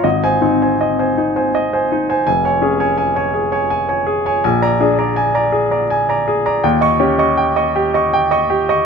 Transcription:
<<
  \new Staff \with { instrumentName = "Grand piano" } { \time 3/4 \key aes \mixolydian \tempo 4 = 81 << { r16 aes''16 r2 r8 | aes''8 r2 r8 | r16 bes''16 r2 r8 | r16 des'''16 r2 r8 | } \\ { ees''16 c''16 ees'16 <c'' aes''>16 ees''16 <c'' aes''>16 ees'16 <c'' aes''>16 ees''16 <c'' aes''>16 ees'16 <c'' aes''>16 | r16 <des'' aes''>16 aes'16 <des'' aes''>16 aes''16 <des'' aes''>16 aes'16 <des'' aes''>16 aes''16 <des'' aes''>16 aes'16 <des'' aes''>16 | aes''16 d''16 aes'16 <d'' bes''>16 aes''16 <d'' bes''>16 aes'16 <d'' bes''>16 aes''16 <d'' bes''>16 aes'16 <d'' bes''>16 | g''16 ees''16 g'16 <ees'' des'''>16 g''16 <ees'' des'''>16 g'16 <ees'' des'''>16 g''16 <ees'' des'''>16 g'16 <ees'' des'''>16 | } >> }
  \new Staff \with { instrumentName = "Grand piano" } { \clef bass \time 3/4 \key aes \mixolydian aes,,8 c'8 r2 | f,,8 des'8 r2 | bes,,8 d'8 r2 | ees,8 des'8 r2 | }
>>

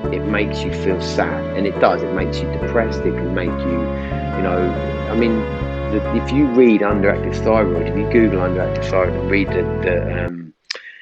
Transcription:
<<
  \new Staff \with { instrumentName = "Soft synth lead" } { \time 4/4 \key cis \phrygian \tempo 4 = 70 a'4. cis''8 b'4 a'8. r16 | cis''8. eis''8. cis''8 b'8 cis''4 r8 | a'4. cis''8 cis''8 b'8 a'8. r16 | }
  \new Staff \with { instrumentName = "Grand piano" } { \time 4/4 \key cis \phrygian <fis d' e' a'>4 <fis d' e' a'>4 <fis d' e' a'>4 <fis d' e' b'>4 | <gis cis' eis' cis''>4 <gis cis' eis' b'>4 <gis cis' eis' b'>4 <gis cis' eis' gis'>4 | <a e' fis' cis''>4 <a e' fis' cis''>4 <a e' fis' cis''>4 <a e' fis' b'>4 | }
  \new Staff \with { instrumentName = "Grand piano" } { \clef bass \time 4/4 \key cis \phrygian d4. r2 r8 | cis4. r2 r8 | r1 | }
  \new Staff \with { instrumentName = "String section" } { \clef bass \time 4/4 \key cis \phrygian <fis a d' e'>1 | <cis eis gis eis'>1 | <cis fis a e'>1 | }
  \new Staff \with { instrumentName = "Fretless electric bass" } { \clef bass \time 4/4 \key cis \phrygian d,8. e,4.~ e,16 d,8 cis,8 b,,8 | cis,8. d,4.~ d,16 cis,4 r8 | fis,,8. gis,,4.~ gis,,16 fis,,8 e,,8 gis,,8 | }
>>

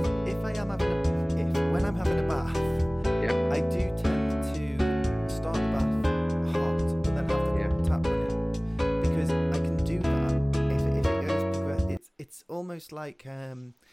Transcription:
<<
  \new Staff \with { instrumentName = "Nylon-string guitar" } { \time 4/4 \key a \major \tempo 4 = 120 << { <cis' gis' b'>4. <cis' gis' b'>4. <cis' gis' b'>8 r8 | <d' g' b'>8 r8 <d' g' b'>4 <cis' g' b'>8 <cis' g' b'>4. | <a cis' fis'>4 r8 <a cis' fis'>4. <a cis' fis'>4 | <d' gis' bis'>4 <d' gis' bis'>4. <d' gis' bis'>4. |
<cis' gis' b'>4 r8 <cis' gis' b'>4 <cis' gis' b'>4. | <b e' gis'>8 r8 <b e' gis'>4 <e' ais' cis''>8 <e' ais' cis''>4. | } \\ { a2 e2 | e2 a2 | d2 a,2 | e2 e2 |
a2 e2 | cis2 fis2 | } >> }
  \new Staff \with { instrumentName = "Fingered electric bass" } { \clef bass \time 4/4 \key a \major a,,2 e,8 e,4 a,,8 | e,,2 a,,8 e,4 a,,8 | d,2 a,,8 a,,4 d,8 | e,2 bis,,8 bis,,4 e,8 |
a,,8 a,,4. e,4. a,,8 | cis,8 cis,4. fis,4. fis,8 | }
  \new DrumStaff \with { instrumentName = "Drums" } \drummode { \time 4/4 <hh bd ss>8 hh8 hh8 <hh bd ss>8 <hh bd>8 hh8 <hh ss>8 <hh bd>8 | <hh bd>8 hh8 <hh ss>8 <hh bd>8 <hh bd>8 <hh ss>8 hh8 <hh bd>8 | <hh bd ss>8 hh8 hh8 <hh bd ss>8 <hh bd>8 hh8 <hh ss>8 <hh bd>8 | <hh bd>8 hh8 <hh ss>8 <hh bd>8 <hh bd>8 <hh ss>8 \tuplet 3/2 { bd8 bd8 bd8 } |
<hh bd ss>8 hh8 hh8 <hh bd ss>8 <hh bd>8 hh8 <hh ss>8 <hh bd>8 | <hh bd>8 hh8 <hh ss>8 <hh bd>8 <hh bd>8 <hh ss>8 hh8 <hh bd>8 | }
>>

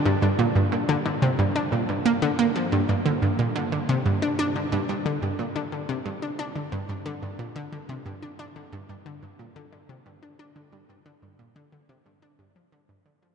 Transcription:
\new Staff \with { instrumentName = "Synth arpeggio sound" } { \clef bass \time 4/4 \key g \minor \tempo 4 = 90 g,16 g,16 bes,16 g,16 bes,16 d16 d16 c16 g,16 d'16 bes,16 g,16 bes16 d16 bes16 f16 | g,16 g,16 d16 g,16 bes,16 d16 d16 c16 g,16 d'16 d'16 d16 g,16 g,16 d16 g,16 | bes,16 d16 d16 c16 g,16 d'16 d'16 d16 g,16 g,16 d16 g,16 bes,16 d16 d16 c16 | g,16 d'16 d'16 d16 g,16 g,16 d16 g,16 bes,16 d16 d16 c16 g,16 d'16 d'16 d16 |
g,16 g,16 d16 g,16 bes,16 d16 d16 c16 g,16 d'16 g,16 f16 d16 g,16 d16 f16 | }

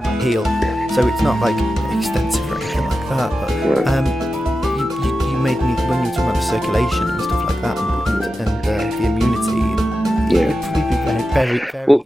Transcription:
<<
  \new Staff \with { instrumentName = "Flute" } { \time 4/4 \key e \phrygian \tempo 4 = 105 gis''16 r8 a''8. bes''2 a''8 | \key d \minor c'''16 d'''16 bes''4 a''16 gis''8. fis''16 gis''8. b''8 | d'''16 e'''16 cis'''4 bes''16 a''8. g''16 a''8. c'''8 | e'''16 f'''16 d'''4 d'''8 f'''16 g'''16 r4 bes''8 |
cis'''16 d'''16 cis'''4 a''8 g''4. a''8 | }
  \new Staff \with { instrumentName = "Cavaquinho" } { \time 4/4 \key e \phrygian <e' gis' b' e''>8 <e' gis' b' e''>16 <e' gis' b' e''>16 r8 <e' gis' b' e''>16 <gis' b' e''>16 <g' a' cis'' g''>16 <a' cis'' g''>16 <g' a' cis'' g''>16 <g' a' cis'' g''>16 r16 <a' cis'' g''>16 <g' a' cis'' g''>16 <a' cis'' g''>16 | \key d \minor <f' a' c'' d''>8 r16 <a' c'' d''>16 <f' a' c'' d''>16 <a' c'' d''>8 <a' c'' d''>16 <d' gis' b' e''>16 <gis' b' e''>16 r16 <gis' b' e''>8 <gis' b' e''>16 <d' gis' b' e''>16 <gis' b' e''>16 | <g' a' cis'' g''>8 r16 <a' cis'' g''>16 <g' a' cis'' g''>16 <a' cis'' g''>8 <a' cis'' g''>16 <e' a' c'' f''>16 <a' c'' f''>16 r16 <a' c'' f''>8 <a' c'' f''>16 <e' a' c'' f''>16 <a' c'' f''>16 | <d' a' c'' f''>8 r16 <a' c'' f''>16 <d' a' c'' f''>16 <a' c'' f''>8 <a' c'' f''>16 <d' bes' f'' g''>16 <bes' f'' g''>16 r16 <bes' f'' g''>8 <bes' f'' g''>16 <d' bes' f'' g''>16 <bes' f'' g''>16 |
<g' a' cis'' g''>8 r16 <a' cis'' g''>16 <g' a' cis'' g''>16 <a' cis'' g''>8 <a' cis'' g''>16 <g' a' cis'' g''>16 <a' cis'' g''>16 r16 <a' cis'' g''>8 <a' cis'' g''>16 <g' a' cis'' g''>16 <a' cis'' g''>16 | }
  \new Staff \with { instrumentName = "Nylon-string guitar" } { \time 4/4 \key e \phrygian << { <gis b e'>8. <gis b e'>8. <gis b e'>16 r16 <g cis' e'>8. <g cis' e'>8. <g cis' e'>16 r16 | \key d \minor <c' f' a'>16 r16 <c' f' a'>16 <c' f'>8. <c' f' a'>16 r16 <b d' gis'>16 r16 <b d' gis'>8. <b d' gis'>8. | <a cis' g'>8 r16 <a cis' g'>8. <a cis' g'>8 <c' e' a'>8 r16 <c' e' a'>8. <c' e' a'>8 | <c' d' a'>16 r16 <c' d' a'>8. <c' d' a'>8. <d' f' bes'>16 r16 <d' f' bes'>8. <d' bes'>8. |
<g cis' e'>8. <g cis' e'>8. <g cis' e'>8. r16 <g cis' e'>8 r16 <g cis' e'>8. | } \\ { e4 b,4 a,4 e4 | d4 a,4 e4 b,4 | e4 e4 f4 c4 | f4 r4 g4 d4 |
a,4 e4 a,4 e4 | } >> }
  \new Staff \with { instrumentName = "Nylon-string guitar" } { \clef bass \time 4/4 \key e \phrygian e4 e4 a,8. e16 cis16 a16 g16 e16 | \key d \minor d4 ees4 e4 e4 | e4 e4 f4 f4 | f4 fis4 g4 e4 |
a4 a4 e4 e8 g16 e16 | }
  \new DrumStaff \with { instrumentName = "Drums" } \drummode { \time 4/4 <bd cymr>16 ss16 cymr16 <bd cymr ss>16 <bd cymr>8 cymr16 <bd cymr>16 <bd cymr ss>8 <cymr ss>16 <bd cymr>16 <bd cymr ss>8 cymr16 <bd cymr ss>16 | <hh bd ss>16 hh16 <hh ss>16 <hh bd>16 <hh bd ss>16 hh16 <hh ss>16 bd16 <hh bd ss>8 hh16 <hh bd ss>16 <hh bd>16 <hh ss>16 hh16 <hh bd>16 | <hh bd ss>16 hh16 <hh ss>16 <hh bd>16 <hh bd ss>8 <hh ss>16 bd16 <hh bd ss>16 hh16 hh16 <hh bd ss>16 <hh bd>16 ss16 hh16 <hh bd>16 | <hh bd ss>16 hh16 <hh ss>16 <hh bd>16 <hh bd ss>16 hh16 <hh ss>16 bd16 <hh bd ss>8 hh16 <hh bd ss>16 <hh bd>16 <hh ss>16 hh16 <hh bd>16 |
<hh bd ss>16 hh16 <hh ss>16 <hh bd>16 <hh bd ss>8 <hh ss>16 bd16 <hh bd ss>16 hh16 hh16 <hh bd ss>16 <hh bd>16 ss16 hh16 <hh bd>16 | }
>>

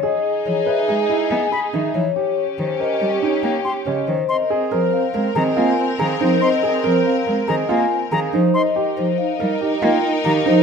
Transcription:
<<
  \new Staff \with { instrumentName = "Flute" } { \time 5/4 \key ees \dorian \tempo 4 = 141 r2. r8 b''8 r4 | r2. r8 c'''8 r4 | \key aes \major c'''8 r2 bes''8 r4 bes''8 r8 | c'''8 r2 bes''8 r4 bes''8 r8 |
c'''8 r2. r8 bes''8 r8 | }
  \new Staff \with { instrumentName = "Vibraphone" } { \time 5/4 \key ees \dorian dis''8 r8 des''8 e''8 r8 dis''8 gis''8 r8 e''8 des''8 | des''8 r8 c''8 ees''8 r8 des''8 g''8 r8 ees''8 c''8 | \key aes \major ees''8 r8 c''8 f''8 r8 ees''8 aes''8 r8 f''8 c''8 | ees''8 r8 c''8 f''8 r8 ees''8 aes''8 r8 f''8 c''8 |
ees''8 r8 c''8 f''8 r8 ees''8 g''8 r8 f''8 c''8 | }
  \new Staff \with { instrumentName = "Grand piano" } { \time 5/4 \key ees \dorian gis'8 r4 b'8 gis'8 e'8 r8 gis'8 dis'8 r8 | g'8 r4 bes'8 g'8 ees'8 r8 g'8 des'8 r8 | \key aes \major r8 aes'8 bes'8 r8 bes'8 aes'8 f'8 r8 aes'8 ees'8 | r8 aes'8 bes'8 r8 bes'8 aes'8 f'8 r8 aes'8 ees'8 |
r8 g'8 r4 bes'8 g'8 f'8 r8 g'8 ees'8 | }
  \new Staff \with { instrumentName = "String section" } { \time 5/4 \key ees \dorian <dis' gis'>1~ <dis' gis'>8 r8 | <des' g'>1~ <des' g'>8 r8 | \key aes \major <c' bes'>1~ <c' bes'>4~ | <c' bes'>1~ <c' bes'>8 r8 |
<ees' bes'>1~ <ees' bes'>4 | }
  \new Staff \with { instrumentName = "French horn" } { \time 5/4 \key ees \dorian gis'1~ gis'8 r8 | g'1~ g'8 r8 | \key aes \major c'8 c'8 c'8 c'8 c'8 c'8 c'8 c'8 c'8 c'8 | c'8 c'8 c'8 c'8 c'8 c'8 c'8 c'8 c'8 r8 |
ees'8 ees'8 ees'8 ees'8 ees'8 ees'8 ees'8 ees'8 ees'8 ees'8 | }
  \new Staff \with { instrumentName = "Cello" } { \clef bass \time 5/4 \key ees \dorian r4 e8 r8 gis8 r8 b8 r8 dis8 e8 | r4 ees8 r8 g8 r8 bes8 r8 des8 ees8 | \key aes \major r4 f8 r8 aes8 ees8 bes8 r8 ees8 f8 | r4 f8 r8 aes8 ees8 bes8 r8 ees8 f8 |
r4 f8 r8 g8 r8 bes8 r8 ees8 f8 | }
>>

